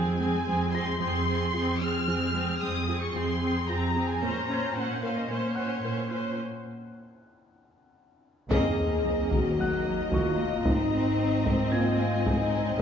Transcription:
Already playing: cello section F2, viola section C4 G#4, violin section G#5, grand piano G#6
0.19 synth pluck G#3, viola section C4 G#4
0.47 cello section F2, synth pluck G#3, viola section C4 G#4
0.73 viola section C4 G#4, synth pluck F4, violin section C6, grand piano A#6
1.00 cello section F2, synth pluck F3, viola section C4 G#4, violin section C6
1.27 viola section C4 G#4
1.54 cello section F2, viola section C4 G#4, synth pluck F4
1.81 synth pluck C4, viola section C4 G#4, violin section F6
2.08 cello section F2, synth pluck F3, viola section C4 G#4
2.34 synth pluck G#3, viola section C4 G#4
2.61 cello section F2, synth pluck G#3, viola section C4 G#4, violin section D#6
2.88 viola section C4 G#4, synth pluck F4
3.01 violin section C#6
3.14 cello section F2, synth pluck F3, viola section C4 G#4, violin section C6
3.42 viola section C4 G#4
3.68 cello section F2, viola section C4 G#4, synth pluck F4, violin section A#5
3.96 viola section C4 G#4, synth pluck C4
4.08 violin section G#5
4.20 cello section A#2, synth pluck A#3, viola section C#4 C5, violin section A#5
4.49 viola section C#4 C5, synth pluck C#4, grand piano G#6
4.75 cello section A#2, viola section C#4 C5, synth pluck C#4, violin section F#5
5.02 viola section C#4 C5, synth pluck A#4, violin section F5
5.17 violin section D#5
5.29 cello section A#2, synth pluck A#3, viola section C#4 C5, violin section C#5
5.55 viola section C#4 C5, grand piano F#5 F#6
5.83 cello section A#2, viola section C#4 C5, synth pluck A#4
6.10 viola section C#4 C5, synth pluck F4, violin section C5
8.50 double bass section D#2, synth pluck D#3, viola section A#3, cello section C4, french horn section G#4, violin section D#5 A#5, taiko, sub drop
9.05 synth pluck F#3
9.31 synth pluck D#3, french horn section F#4, taiko
9.58 synth pluck F#3, cello section A#3, grand piano F#5 F#6
9.85 cello section F#3, synth pluck A#3
10.11 synth pluck D#3, cello section G#3, french horn section F4, grand piano D#5 C#6, taiko
10.38 cello section A#3, synth pluck A#3
10.65 double bass section G#1, synth pluck G#3, cello section C4, viola section C4, french horn section D#4, taiko
10.92 cello section C4
11.20 synth pluck C4
11.46 synth pluck G#3, french horn section C4, taiko
11.72 cello section A#3, synth pluck C4, french horn section F4, violin section G#5, grand piano G#6
11.99 cello section G#3, synth pluck D#4
12.26 synth pluck G#3, french horn section D#4, taiko
12.53 synth pluck D#4
12.66 french horn section C4
12.78 viola section A#3, french horn section G#4, violin section F5

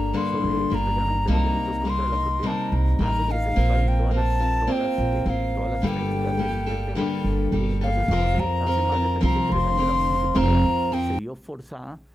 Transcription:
Already playing: upright bass G1, steel-string acoustic guitar G3 A#3 D4 A4, flute A#5
0.13 steel-string acoustic guitar G2 D3 G3 A#3 D4 A4, flute C6
0.44 upright bass G1
0.70 upright bass G1, steel-string acoustic guitar G3 A#3 D4
0.74 flute A#5
1.27 upright bass C2, steel-string acoustic guitar C3 G3 A#3 D#4 A#4
1.32 flute A#5
1.85 steel-string acoustic guitar G3 A#3 D#4 A#4
1.90 flute C6
2.12 steel-string acoustic guitar A#3 D#4 A#4
2.43 steel-string acoustic guitar C3 G3 A#3 D#4 A#4
2.47 flute A5
2.72 upright bass C2
2.99 upright bass A1, steel-string acoustic guitar G3 A#3 D#4 A#4, flute A#5
3.28 steel-string acoustic guitar A#3 D#4 A#4, flute F5
3.56 upright bass A#1, steel-string acoustic guitar A#3 C4 F4 A#4
3.88 flute G5
4.11 steel-string acoustic guitar A#3 C4 F4 A#4
4.16 flute A5
4.39 steel-string acoustic guitar C4 F4 A#4
4.67 steel-string acoustic guitar A#3 C4 F4 A#4
4.72 flute G5
4.98 upright bass A#1
5.26 upright bass A1, steel-string acoustic guitar A#3 C4 F4 A#4
5.30 flute F5
5.82 upright bass G1, steel-string acoustic guitar G2 D3 G3 A#3 G4 A4
5.88 flute G5
6.37 steel-string acoustic guitar G3 A#3 G4 A4
6.66 steel-string acoustic guitar G3 A#3 G4 A4
6.95 steel-string acoustic guitar G2 D3 G3 A#3 G4 A4
7.24 upright bass G1
7.52 upright bass G1, steel-string acoustic guitar G3 A#3 G4 A4
7.81 steel-string acoustic guitar G3 A#3 G4 A4, flute F5
8.08 upright bass F1, steel-string acoustic guitar F3 C4 F4
8.13 steel-string acoustic guitar A#4
8.38 upright bass F2, flute A#5
8.66 steel-string acoustic guitar F3 C4 F4 A#4
8.92 steel-string acoustic guitar C4 F4 A#4
9.21 upright bass C2, steel-string acoustic guitar F3 C4 F4 A#4, flute A#5
9.52 upright bass F1, flute C6
9.77 steel-string acoustic guitar F3 C4 F4 A#4
10.35 upright bass F1, steel-string acoustic guitar F3 C4 F4 A#4, flute A#5
10.65 upright bass F2
10.92 steel-string acoustic guitar F3 C4 F4 A#4, flute G5

